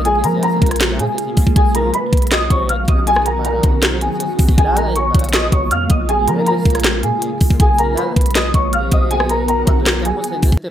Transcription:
<<
  \new Staff \with { instrumentName = "Grand piano" } { \time 4/4 \key ces \lydian \tempo 4 = 159 <aes' aes''>8 <bes' bes''>8 <bes' bes''>4. <aes' aes''>4. | <aes' aes''>8 <bes' bes''>8 <b' b''>4 <dis'' dis'''>8 <des'' des'''>8 <f'' f'''>8 <dis'' dis'''>8 | <aes' aes''>8 <bes' bes''>8 <bes' bes''>4. <aes' aes''>4. | <aes' aes''>8 <bes' bes''>8 <des'' des'''>4 <ees'' ees'''>8 <des'' des'''>8 <f'' f'''>8 <ees'' ees'''>8 |
<aes' aes''>8 <bes' bes''>8 <bes' bes''>4. <aes' aes''>4. | <aes' aes''>8 <bes' bes''>8 <b' b''>4 <dis'' dis'''>8 <des'' des'''>8 <f'' f'''>8 <dis'' dis'''>8 | <aes' aes''>8 <bes' bes''>8 <bes' bes''>4. <aes' aes''>4. | }
  \new Staff \with { instrumentName = "Ambient pad" } { \time 4/4 \key ces \lydian <des aes bes f'>1 | <dis fis b fis'>1~ | <dis fis b fis'>1 | <des aes bes f'>1~ |
<des aes bes f'>1 | <dis fis b fis'>1~ | <dis fis b fis'>1 | }
  \new Staff \with { instrumentName = "808-style bass" } { \clef bass \time 4/4 \key ces \lydian bes,,8 f4 bes,,4 bes,16 r8. bes,,16 bes,,16 | b,,4 r8 b,,4 bes,,4 b,,8~ | b,,4. b,,4~ b,,16 r8. b,,16 b,,16 | bes,,4. bes,,4 bes,,8 f,8 bes,,8~ |
bes,,8 f4 bes,,4 bes,16 r8. bes,,16 bes,,16 | b,,4 r8 b,,4 bes,,4 b,,8~ | b,,4. b,,4~ b,,16 r8. b,,16 b,,16 | }
  \new DrumStaff \with { instrumentName = "Drums" } \drummode { \time 4/4 hh8 hh8 hh8 <hh bd>32 hh32 <hh ss>32 hh32 <hc hh sn>8 hh8 hh8 <hho bd>16 bd16 | <hh bd>8 hh8 hh8 <hh bd>32 hh32 hh32 hh32 <hc hh sn>8 <hh bd>8 hh8 <hh bd>8 | hh16 ss16 hh8 hh8 <hh bd>8 <hc hh sn>8 hh8 hh8 <hho bd>16 bd16 | <hh bd>8 hh8 hh8 <hh bd>32 hh32 hh32 hh32 <hc hh sn>8 <hh bd>8 hh8 <hh bd>8 |
hh8 hh8 hh8 <hh bd>32 hh32 <hh ss>32 hh32 <hc hh sn>8 hh8 hh8 <hho bd>16 bd16 | <hh bd>8 hh8 hh8 <hh bd>32 hh32 hh32 hh32 <hc hh sn>8 <hh bd>8 hh8 <hh bd>8 | hh16 ss16 hh8 hh8 <hh bd>8 <hc hh sn>8 hh8 hh8 <hho bd>16 bd16 | }
>>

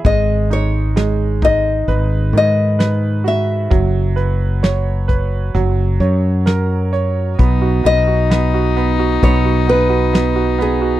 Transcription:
<<
  \new Staff \with { instrumentName = "Nylon-string guitar" } { \time 4/4 \key b \major \tempo 4 = 65 dis''8 cis''4 dis''4 dis''4 e''8~ | e''2.~ e''8 r8 | r8 dis''4. cis''8 b'4 gis'8 | }
  \new Staff \with { instrumentName = "Grand piano" } { \time 4/4 \key b \major gis8 dis'8 gis8 dis'8 b'8 dis8 b'8 fis'8 | fis8 b'8 cis''8 b'8 fis8 cis''8 ais'8 cis''8 | b16 fis'16 b16 fis'16 b16 fis'16 b16 fis'16 b16 fis'16 b16 fis'16 b16 fis'16 b16 fis'16 | }
  \new Staff \with { instrumentName = "Viola" } { \time 4/4 \key b \major r1 | r1 | dis'1 | }
  \new Staff \with { instrumentName = "Fretless electric bass" } { \clef bass \time 4/4 \key b \major gis,,2 gis,,8 gis,4. | fis,,2 fis,,8 fis,4. | b,,8 b,,4. b,,2 | }
  \new DrumStaff \with { instrumentName = "Drums" } \drummode { \time 4/4 <hh bd>8 hh8 <hh sn>8 <hh bd>8 hh8 hh8 <hh sn>8 hh8 | <hh bd>8 hh8 <hh sn>8 <hh bd>8 hh8 hh8 <hh sn>8 hh8 | <hh bd>8 hh8 <hh sn>8 hh8 <hh bd>8 hh8 <hh sn>8 hh8 | }
>>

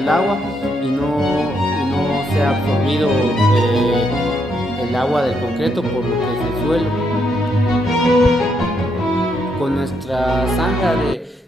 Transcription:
<<
  \new Staff \with { instrumentName = "Violin section" } { \time 3/4 \key fis \major \tempo 4 = 162 eis''2 r4 | fis''8 gis''8 ais''8 gis''8 fis''8 eis''8 | dis''8 g''8 eis''8 dis''8 dis''4 | b''8 ais''8 gis''8 fis''8 eis''8 eis''8 |
eis''4 fis''4. r8 | \key b \major dis''8 dis''8 dis''8 dis''8 dis''8 dis''8 | b'8 b'8 b'8 b'8 b'8 b'8 | cis''8 cis''8 cis''8 cis''8 cis''8 cis''8 |
b'8 b'8 b'8 b'8 ais'8 ais'8 | dis''2. | }
  \new Staff \with { instrumentName = "Violin section" } { \time 3/4 \key fis \major <gis' cis''>8 <gis' cis''>8 b'8 cis''8 dis''8 cis''8 | <ais' cis''>8 <fis' ais'>8 <ais' cis''>8 <fis' ais'>8 <ais' cis''>8 <fis' ais'>8 | <g' cis''>8 <ais' dis''>8 <g' cis''>8 <ais' dis''>8 <g' cis''>8 <ais' dis''>8 | b'8 <gis' dis''>8 b'8 <gis' dis''>8 <eis' b'>8 <gis' cis''>8 |
ais'8 <fis' cis''>8 b'8 cis''8 dis''8 cis''8 | \key b \major r8 ais'8 gis'8 fis'8 e'8 dis'8~ | dis'8 e'8 dis'4. fis'8 | ais'8 b'8 ais'8 gis'8 eis'8 cis'8 |
e'4 dis'4 r4 | r8 ais'8 gis'8 fis'8 e'8 dis'8 | }
  \new Staff \with { instrumentName = "Viola section" } { \time 3/4 \key fis \major <gis cis'>8 <gis cis'>8 <gis cis'>8 <gis cis'>8 r8 <gis cis'>8 | <fis cis'>8 ais8 <fis cis'>8 ais8 <fis cis'>8 ais8 | <g dis'>8 <ais cis'>8 <g dis'>8 <ais cis'>8 <g dis'>8 <ais cis'>8 | <gis dis'>8 b8 <gis dis'>8 b8 <eis cis'>8 <gis b>8 |
<fis cis'>8 ais8 <fis cis'>8 ais8 <fis cis'>8 ais8 | \key b \major fis2. | gis4 b2~ | b2 gis4 |
fis2~ fis8 r8 | fis2. | }
  \new Staff \with { instrumentName = "Cello section" } { \clef bass \time 3/4 \key fis \major cis8 cis8 cis8 cis8 r8 cis8 | fis,4 fis,4 fis,4 | g,4 g,4 g,4 | gis,4 b,4 cis4 |
fis,4 fis,4 fis,4 | \key b \major b,8 b,8 b,8 b,8 b,8 b,8 | gis,8 gis,8 gis,8 gis,8 gis,8 gis,8 | e,8 e,8 e,8 e,8 eis,8 eis,8 |
fis,8 fis,8 fis,8 fis,8 fis,8 fis,8 | b,2 ais,4 | }
  \new Staff \with { instrumentName = "Double bass section" } { \clef bass \time 3/4 \key fis \major cis,8 cis,8 cis,8 cis,8 r8 cis,8 | fis,,4 fis,,4 fis,,4 | g,,4 g,,4 g,,4 | gis,,4 b,,4 cis,4 |
fis,,4 fis,,4 fis,,4 | \key b \major b,,8 b,,8 b,,8 b,,8 b,,8 b,,8 | gis,,8 gis,,8 gis,,8 gis,,8 gis,,8 gis,,8 | e,,8 e,,8 e,,8 e,,8 eis,,8 eis,,8 |
fis,,8 fis,,8 fis,,8 fis,,8 fis,,8 fis,,8 | b,,2 ais,,4 | }
>>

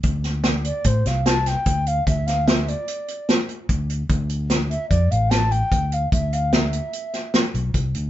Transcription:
<<
  \new Staff \with { instrumentName = "Flute" } { \time 5/4 \key d \dorian \tempo 4 = 148 r4. d''8 c''8 f''8 a''8 g''4 f''8 | e''8 f''8 e''8 d''4. r2 | r4. e''8 d''8 f''8 a''8 g''4 f''8 | e''8 f''8 e''2 r2 | }
  \new Staff \with { instrumentName = "Fingered electric bass" } { \clef bass \time 5/4 \key d \dorian d,2 a,8 c,4. d,4 | d,2 r2 d,4 | d,2 f,8 a,,4. d,4 | d,2 r4. b,,8 c,8 d,8 | }
  \new DrumStaff \with { instrumentName = "Drums" } \drummode { \time 5/4 <hh bd>8 <hh sn>8 <hh sn>8 hh8 <hh bd>8 <hh sn>8 <hh sn>8 <hh sn>8 <hh bd>8 hh8 | <hh bd>8 <hh sn>8 <hh sn>8 hh8 hh8 hh8 <hh sn>8 hh8 <hh bd>8 hh8 | <hh bd>8 hh8 <hh sn>8 hh8 <hh bd>8 hh8 <hh sn>8 hh8 <hh bd>8 hh8 | <hh bd>8 hh8 <hh sn>8 hh8 hh8 <hh sn>8 <hh sn>8 hh8 <hh bd>8 hh8 | }
>>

